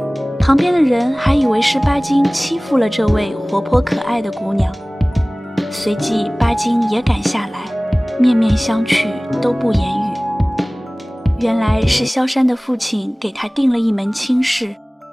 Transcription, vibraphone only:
0.00 0.18 D#5 medium
0.18 1.03 C#5 medium
1.01 1.43 D#5 medium
1.43 2.28 G#5 loud
2.26 2.69 F#5 medium
2.67 3.46 C#5 loud
3.51 4.30 D5 medium
4.35 4.60 E5 medium
4.61 5.62 F#5 medium
5.61 6.02 D5 medium
6.01 6.39 F5 loud
6.45 6.86 G#5 loud
6.86 7.26 F#5 medium
7.27 7.69 F#5 medium
7.70 8.11 D#5 medium
8.10 8.51 C#5 medium
8.52 8.90 C#5 medium
8.93 9.31 D#5 medium
9.36 9.77 E5 medium
9.77 10.55 G#5 loud
10.62 11.46 F#5 medium
11.45 12.09 C#5 medium

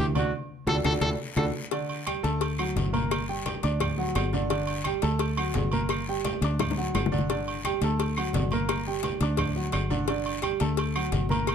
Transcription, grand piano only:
0.15 0.29 D3 medium
0.15 0.30 D4 loud
0.15 0.30 D5 loud
0.67 0.78 D4 loud
0.67 0.78 F#4 loud
0.67 0.79 A4 loud
0.85 0.96 D4 loud
0.85 0.96 F#4 loud
0.85 0.96 A4 loud
1.02 1.13 D4 medium
1.02 1.14 F#4 loud
1.02 1.14 A4 medium
1.37 1.49 D4 loud
1.37 1.48 F#4 loud
1.37 1.48 A4 loud
1.71 2.00 D3 medium
1.71 2.00 D4 medium
1.71 2.01 D5 medium
2.06 2.21 G3 medium
2.06 2.21 G4 medium
2.06 2.21 G5 medium
2.23 2.52 A3 medium
2.23 2.52 A4 medium
2.23 2.52 A5 loud
2.59 2.88 F#3 medium
2.59 2.88 F#4 medium
2.59 2.88 F#5 medium
2.93 3.22 A#3 medium
2.93 3.22 A#4 medium
2.93 3.22 A#5 medium
3.28 3.57 G3 medium
3.28 3.57 G4 medium
3.28 3.58 G5 medium
3.63 3.92 D4 medium
3.63 3.92 D5 medium
3.63 3.92 D6 medium
3.98 4.27 F#3 medium
3.98 4.27 F#4 medium
3.98 4.27 F#5 medium
4.33 4.47 D3 medium
4.33 4.48 D4 medium
4.33 4.48 D5 loud
4.50 4.79 D3 medium
4.50 4.79 D4 medium
4.50 4.79 D5 medium
4.85 5.00 G3 medium
4.85 5.00 G4 medium
4.85 5.00 G5 medium
5.02 5.31 A3 medium
5.02 5.31 A4 loud
5.02 5.32 A5 loud
5.37 5.66 F#3 medium
5.37 5.67 F#4 medium
5.37 5.67 F#5 medium
5.72 6.01 A#3 medium
5.72 6.01 A#4 medium
5.72 6.01 A#5 medium
6.08 6.36 G3 medium
6.08 6.37 G4 medium
6.08 6.37 G5 medium
6.44 6.72 D4 medium
6.44 6.72 D5 medium
6.44 6.72 D6 medium
6.77 7.06 F#3 medium
6.77 7.06 F#4 medium
6.77 7.06 F#5 medium
7.12 7.26 D3 loud
7.12 7.26 D4 medium
7.12 7.26 D5 loud
7.29 7.58 D3 medium
7.29 7.58 D4 medium
7.29 7.59 D5 medium
7.66 7.80 G3 medium
7.66 7.80 G4 medium
7.66 7.79 G5 medium
7.83 8.11 A3 medium
7.83 8.12 A4 medium
7.83 8.12 A5 medium
8.17 8.46 F#3 medium
8.17 8.46 F#4 medium
8.17 8.46 F#5 medium
8.53 8.81 A#3 medium
8.53 8.81 A#4 medium
8.53 8.81 A#5 medium
8.87 9.15 G3 medium
8.87 9.15 G4 medium
8.87 9.16 G5 medium
9.22 9.50 D4 medium
9.22 9.51 D5 medium
9.22 9.51 D6 medium
9.56 9.84 F#3 medium
9.56 9.85 F#4 medium
9.56 9.85 F#5 medium
9.90 10.05 D3 loud
9.90 10.05 D4 medium
9.90 10.05 D5 loud
10.09 10.37 D3 medium
10.09 10.37 D4 medium
10.09 10.38 D5 medium
10.42 10.57 G3 medium
10.42 10.57 G4 medium
10.42 10.57 G5 medium
10.61 10.89 A3 medium
10.61 10.90 A4 medium
10.61 10.89 A5 medium
10.95 11.24 F#3 medium
10.95 11.24 F#4 medium
10.95 11.24 F#5 medium
11.30 11.54 A#3 medium
11.30 11.54 A#4 medium
11.30 11.54 A#5 medium

